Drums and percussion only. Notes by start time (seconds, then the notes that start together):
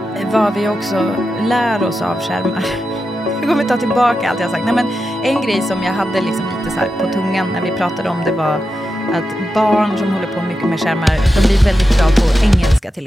11.07 kick, crash, ride
11.18 ride
11.26 kick, open hi-hat
11.37 ride
11.44 snare, ride
11.54 snare
11.62 kick, ride
11.80 ride
11.90 snare
11.99 ride
12.08 ride
12.16 snare, ride
12.27 snare
12.35 snare, ride
12.53 kick, ride
12.62 snare
12.71 kick, ride